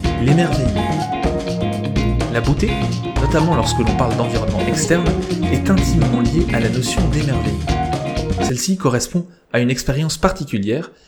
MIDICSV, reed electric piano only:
0, 0, Header, 1, 2, 480
1, 0, Start_track
1, 0, Key_signature, -6, "minor"
1, 0, Tempo, 477327
1, 58, Time_signature, 4, 2, 24, 8
1, 8542, End_track
2, 0, Start_track
2, 0, Title_t, "Reed electric piano"
2, 0, Program_c, 0, 4
2, 283, Note_on_c, 0, 54, 46
2, 290, Note_on_c, 0, 61, 45
2, 294, Note_on_c, 0, 65, 57
2, 310, Note_on_c, 0, 78, 74
2, 505, Note_on_c, 0, 74, 61
2, 536, Note_off_c, 0, 74, 0
2, 537, Note_off_c, 0, 78, 0
2, 550, Note_on_c, 0, 75, 100
2, 777, Note_off_c, 0, 75, 0
2, 790, Note_on_c, 0, 80, 95
2, 974, Note_off_c, 0, 54, 0
2, 978, Note_off_c, 0, 61, 0
2, 980, Note_off_c, 0, 65, 0
2, 980, Note_on_c, 0, 77, 61
2, 1013, Note_off_c, 0, 77, 0
2, 1017, Note_off_c, 0, 80, 0
2, 1025, Note_on_c, 0, 78, 85
2, 1246, Note_on_c, 0, 54, 47
2, 1249, Note_on_c, 0, 61, 46
2, 1255, Note_off_c, 0, 78, 0
2, 1255, Note_on_c, 0, 65, 50
2, 1265, Note_on_c, 0, 70, 96
2, 1271, Note_on_c, 0, 75, 109
2, 1468, Note_off_c, 0, 54, 0
2, 1469, Note_off_c, 0, 61, 0
2, 1473, Note_off_c, 0, 65, 0
2, 1965, Note_on_c, 0, 56, 52
2, 1972, Note_on_c, 0, 61, 48
2, 1976, Note_on_c, 0, 65, 59
2, 2297, Note_off_c, 0, 56, 0
2, 2301, Note_off_c, 0, 61, 0
2, 2303, Note_off_c, 0, 65, 0
2, 2661, Note_off_c, 0, 70, 0
2, 2664, Note_off_c, 0, 75, 0
2, 3203, Note_on_c, 0, 82, 89
2, 3423, Note_off_c, 0, 82, 0
2, 3429, Note_on_c, 0, 81, 92
2, 3656, Note_off_c, 0, 81, 0
2, 3680, Note_on_c, 0, 80, 90
2, 3902, Note_off_c, 0, 80, 0
2, 3911, Note_on_c, 0, 78, 91
2, 4137, Note_off_c, 0, 78, 0
2, 4144, Note_on_c, 0, 75, 85
2, 4374, Note_off_c, 0, 75, 0
2, 4385, Note_on_c, 0, 73, 95
2, 4612, Note_on_c, 0, 54, 52
2, 4613, Note_on_c, 0, 61, 49
2, 4614, Note_off_c, 0, 73, 0
2, 4622, Note_on_c, 0, 65, 60
2, 4638, Note_on_c, 0, 70, 94
2, 4860, Note_off_c, 0, 70, 0
2, 4874, Note_on_c, 0, 68, 89
2, 5099, Note_off_c, 0, 68, 0
2, 5116, Note_on_c, 0, 66, 83
2, 5298, Note_off_c, 0, 54, 0
2, 5299, Note_off_c, 0, 61, 0
2, 5304, Note_off_c, 0, 65, 0
2, 5340, Note_off_c, 0, 66, 0
2, 5357, Note_on_c, 0, 63, 92
2, 5580, Note_off_c, 0, 63, 0
2, 5591, Note_on_c, 0, 61, 96
2, 5801, Note_off_c, 0, 61, 0
2, 5809, Note_on_c, 0, 56, 54
2, 5813, Note_on_c, 0, 61, 45
2, 5818, Note_on_c, 0, 65, 56
2, 5841, Note_on_c, 0, 58, 87
2, 6035, Note_on_c, 0, 57, 67
2, 6062, Note_off_c, 0, 58, 0
2, 6064, Note_off_c, 0, 57, 0
2, 6079, Note_on_c, 0, 58, 96
2, 6497, Note_off_c, 0, 56, 0
2, 6499, Note_off_c, 0, 61, 0
2, 6501, Note_off_c, 0, 65, 0
2, 7468, Note_off_c, 0, 58, 0
2, 7716, Note_on_c, 0, 77, 74
2, 7745, Note_off_c, 0, 77, 0
2, 7764, Note_on_c, 0, 78, 111
2, 7983, Note_off_c, 0, 78, 0
2, 7997, Note_on_c, 0, 75, 89
2, 8220, Note_off_c, 0, 75, 0
2, 8236, Note_on_c, 0, 70, 85
2, 8426, Note_on_c, 0, 77, 77
2, 8447, Note_on_c, 0, 54, 60
2, 8455, Note_on_c, 0, 61, 53
2, 8457, Note_off_c, 0, 77, 0
2, 8458, Note_on_c, 0, 65, 58
2, 8460, Note_off_c, 0, 70, 0
2, 8473, Note_on_c, 0, 78, 110
2, 8542, Note_off_c, 0, 54, 0
2, 8542, Note_off_c, 0, 61, 0
2, 8542, Note_off_c, 0, 65, 0
2, 8542, Note_off_c, 0, 78, 0
2, 8542, End_track
0, 0, End_of_file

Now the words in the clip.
l'émerveillement. La beauté, notamment lorsque l'on parle d'environnement externe, est intimement liée à la notion d'émerveillement. Celle-ci correspond à une expérience particulière